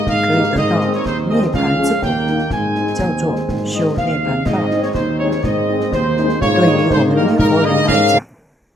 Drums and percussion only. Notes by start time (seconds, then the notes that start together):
0.07 concert bass drum, snare
0.31 snare
0.44 snare
0.56 concert bass drum, snare, crash
0.81 snare
0.93 snare
1.05 concert bass drum, snare
1.42 snare
1.54 concert bass drum, snare
1.90 snare
2.02 concert bass drum, snare
2.27 snare
2.39 snare
2.50 concert bass drum, snare
2.75 snare
2.87 snare
2.99 concert bass drum, snare
3.36 snare
3.49 concert bass drum, snare
3.97 concert bass drum, snare
4.46 concert bass drum, snare, crash
4.71 snare
4.83 snare
4.95 concert bass drum, snare
5.31 snare
5.44 concert bass drum, snare
5.81 snare
5.92 concert bass drum, snare
6.17 snare
6.29 snare
6.42 concert bass drum, snare
6.66 snare
6.78 snare
6.91 concert bass drum, snare
7.28 snare
7.39 concert bass drum, snare
7.76 snare
7.88 concert bass drum, snare
8.13 snare